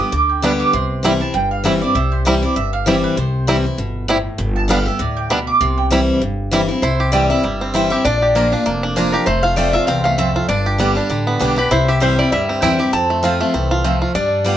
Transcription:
Already playing: G4
0.00 B3 D#6
0.12 D2 D3 D6
0.29 G5
0.42 D3 G3 B3 D4 G4 B5
0.60 D6
0.73 C2 C3 C6
1.03 E3 G3 C4 E4
1.20 C4 E4 A5
1.34 G1 G2 G5
1.51 F5
1.64 E3 G3 C4 E4 E5
1.82 C4 E4 D5
1.95 C2 C3 E5
2.12 C5
2.25 E3 G3 C4 E4 B4
2.42 C4 E4 D5
2.56 G1 G2 E5
2.73 F5
2.86 E3 G3 C4 E4 D5
3.04 B4
3.17 C2 C3 C5
3.47 E3 G3 C4 E4
3.64 C4 E4
3.78 G1 B2
4.08 A2 G3 C4 E4
4.38 G1 G2
4.56 A5
4.68 D3 G3 B3 D4 G4 F5
4.86 B3 G4 E5
4.99 D2 A2 D5
5.17 G5
5.30 B2 G3 B3 D4 B5
5.47 D6
5.61 C2 C3 C6
5.78 G5
5.90 E3 G3 C4 E4
6.21 G1 G2
6.51 E3 G3 C4 E4
6.68 C4 E4
6.82 C2 C3 E4 C5
7.00 G4
7.12 E3 G3 C4 E4 C5 D5 G5
7.30 C4 E4 E5
7.43 G1 G2 G3
7.61 C4
7.74 E3 G3 C4 E4 C5 G5
7.90 C4 E4 G4 E5
8.05 A#1 A#2 D4 D5
8.22 G4
8.35 F3 A#3 D4 F4 D5 A#5
8.52 D4 F4
8.66 F1 F2 A#3
8.83 D4
8.96 F3 A#3 D4 F4 D5 A#5
9.12 D4 F4 G4 A#4
9.26 F1 F2 A3 C5
9.43 F4 F5
9.56 F3 A3 C4 F4 C5 D5 A5
9.73 C4 F4 E5
9.87 C2 E2 C4 F5
10.04 A3 F5
10.18 F2 C4 F4 C5 E5 A5
10.36 F4
10.48 G1 G2 D4 D5
10.66 G4
10.78 D3 G3 B3 G4 D5 G5
10.95 B3 D4 G4
11.10 A1 D3 G3
11.27 B3
11.39 B1 D3 G3 B3 D4 G4 D5 G5
11.56 B3 G4 B4
11.71 C2 C3 E4 C5
11.88 G4 E5
12.00 E3 G3 C4 E4 C5 G5
12.18 C4 E4 D5
12.32 D2 G2 G3 E5
12.49 C4
12.62 E2 E3 G3 C4 E4 C5 G5
12.79 C4 E4 G4
12.93 F2 C4 A5
13.10 A3
13.23 F3 A3 C4 F4 C5 A5
13.40 A3 C4 F4
13.54 C2 E3 C4
13.71 F4
13.84 F3 A3 C4 F4 C5 A5
14.02 F4
14.15 G2 G3 D4 D5
14.44 G3 B3 F4 B4 G5

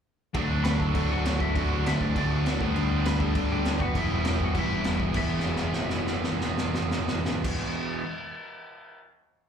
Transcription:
0.34 D2 D3 F#3 A3 D4, kick, crash
0.50 D2
0.64 D2 B4 B5, snare, crash
0.79 D2 A4 A5, kick
0.94 D2 D3 F#3 A3 D4, kick, crash
1.10 D2 F#4 F#5
1.25 D2, snare, crash
1.40 D2 E4 E5, kick
1.55 D2 D3 F#3 A3 D4 F#4 F#5, kick, crash
1.71 D2
1.86 D2 E4 E5, snare, crash
2.00 D2 D4 D5, kick
2.16 D2 D3 F#3 A3 D4 D5, kick, crash
2.31 D2
2.45 D2, snare, crash
2.59 D2 G2 D3 G3 B3 D4, kick
2.76 D2, crash
2.91 D2
3.05 D2 B4 B5, snare, crash
3.19 D2 G2 D3 G3 B3 D4 A4 A5, kick
3.35 D2, kick, crash
3.50 D2 G4 G5
3.65 D2, snare, crash
3.80 F#2 F#4 F#5, kick
3.93 E1 E2 B2 E3 G3 B3 E4, kick, crash
3.97 E5
4.09 E1
4.25 E1 G4, snare, crash
4.29 G5
4.39 E1 F#4, kick
4.44 F#5
4.54 E1 E2 B2 E3 G3 B3 E4, kick, crash
4.58 E4 E5
4.69 E1
4.84 E1, snare, crash
4.99 E1, kick
5.13 E1 E2 B2 E3 G#3 B3 E5, kick, crash
5.18 E3 E4
5.30 floor tom
5.40 snare
5.47 floor tom
5.56 snare
5.64 floor tom
5.73 snare
5.80 floor tom
5.90 snare
5.97 floor tom
6.07 snare
6.14 floor tom
6.24 snare
6.31 floor tom
6.41 snare
6.48 floor tom
6.58 snare
6.65 floor tom
6.74 snare
6.82 floor tom
6.91 snare
6.99 floor tom
7.08 snare
7.15 floor tom
7.25 snare
7.33 floor tom
7.44 kick, crash

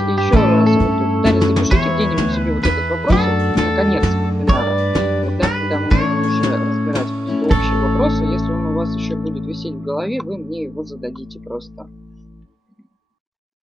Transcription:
Already playing: G2 G3 D4 G4 B4 D5
0.18 G4
0.32 A2 E3 A3 C#4 E4 A4 B4 D5, kick, closed hi-hat
0.58 C#5 E5
0.67 A4
0.79 G2 A3 C#4 E4 A4, closed hi-hat
1.25 F#2 A3 C#4 E4 A4, snare
1.41 snare
1.56 snare
1.70 E2 E3 B3 E4 G#4 B4 C#5 E5, kick, ride
1.97 B4, ride
2.17 D2 B3 E4 G#4 B4, snare, ride
2.39 B4
2.62 E2 B3 E4 G#4 B4, snare, ride
3.08 F#2 F#3 A3 D4 F#4 A4 B4 D5, kick, ride
3.35 A4, ride
3.54 E2 A3 D4 F#4 A4, snare, ride
3.84 D4 F#4 A4
4.00 F#2 A3 D4 F#4 A4, snare, ride
4.47 G2 G3 D4 G4 A4 B4 D5, kick, ride
4.63 A#4
4.74 B4, ride
4.94 F#2 G3 D4 G4 B4, snare, ride
5.23 D4 G4 B4
5.42 G2 G3 D4 G4 B4, snare, ride
5.71 D4 G4 B4
5.90 A2 E3 A3 C#4 E4 A4 C#5 D5, kick, ride
6.15 C#5
6.23 ride
6.40 A3 C#4 E4 C#5, snare, ride
6.93 A3 C#4 E4 C#5, snare, ride
7.27 A3 C#4 E4 C#5
7.44 A2
7.49 A1 E3 A4 C#5, kick, floor tom, crash
7.53 A3 C#4
7.60 E4 A4

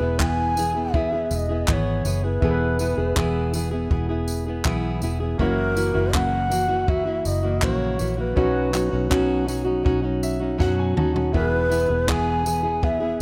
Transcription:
Already playing: E4 G#4 B4
0.01 E1 B3 E4 G#4
0.19 E3 B3 E4 G#4 G#5, kick, clap
0.57 E3 B3 E4 G#4, tambourine
0.75 B3 E4 G#4
0.94 E3 B3 E4 G#4 E5, kick
1.12 B3 E4 G#4
1.31 E1 E5, tambourine
1.36 D#5
1.49 B3 E4 G#4
1.68 G#1 E3 B3 E4 G#4 D#5, kick, clap
1.72 C#5
2.05 F#1 E3 B3 E4 G#4, tambourine
2.24 B3 E4 G#4 B4
2.40 E1 E3 B3 E4 G#4 A4, kick
2.51 B4
2.79 E3 B3 E4 G#4, tambourine
2.97 E1 B3 E4 G#4
3.16 E1 E3 B3 E4 G#4, kick, clap
3.53 E3 B3 E4 G#4, tambourine
3.71 B3 E4 G#4
3.90 E1 E3 B3 E4 G#4, kick
4.09 B3 E4 G#4
4.28 tambourine
4.46 B3 E4 G#4
4.65 B1 E3 B3 E4 G#4, kick, clap
5.02 E1 E3 B3 E4 G#4, tambourine
5.20 B3 E4 G#4
5.38 F#1 F#2 C#3 E3 A#3 C#4 E4 F#4 A#4 C#5, kick
5.75 E3 A#3 E4 F#4, tambourine
5.94 F#1 E3 A#3 E4 F#4
6.13 F#2 C#3 E3 A#3 E4 F#4 F#5, kick, clap
6.50 E3 A#3 E4 F#4, tambourine
6.68 E3 A#3 E4 F#4
6.87 E3 A#3 E4 F#4 E5, kick
7.06 E3 A#3 E4 F#4
7.25 F#1 D#5, tambourine
7.43 E3 A#3 E4 F#4
7.61 A#1 F#2 C#3 E3 A#3 E4 F#4 C#5, kick, clap
7.98 A#1 E3 A#3 E4 F#4, tambourine
8.17 E3 A#3 E4 F#4 B4
8.35 B1 B2 F#3 B3 C#4 D#4 F#4 D#5, kick
8.39 C#5
8.72 F#3 C#4 D#4 F#4, clap, tambourine
8.91 B1 C#4 D#4 F#4
9.10 B1 B2 F#3 C#4 D#4 F#4, kick, clap
9.46 F#3 C#4 D#4 F#4, tambourine
9.65 C#4 D#4 F#4
9.83 B1 F#3 C#4 D#4 F#4, kick
10.02 C#4 D#4 F#4
10.23 E5, tambourine
10.40 C#4 D#4 F#4
10.58 F#2 B2 F#3 C#4 D#4 F#4 F#5, kick, snare
10.79 G#5
10.96 D#2 F#3 C#4 D#4 F#4 A5, mid tom
11.14 C#4 D#4 F#4, floor tom
11.32 E1 E3 B3 E4 F#4 G#4 B4, kick
11.36 A#4
11.40 G#4
11.49 B4
11.70 E3 B3 E4 G#4, tambourine
11.89 E1 B3 E4 G#4
12.07 E3 B3 E4 G#4 G#5, kick, clap
12.45 E3 B3 E4 G#4, tambourine
12.63 B3 E4 G#4
12.82 E3 B3 E4 G#4 E5, kick
13.00 B3 E4 G#4

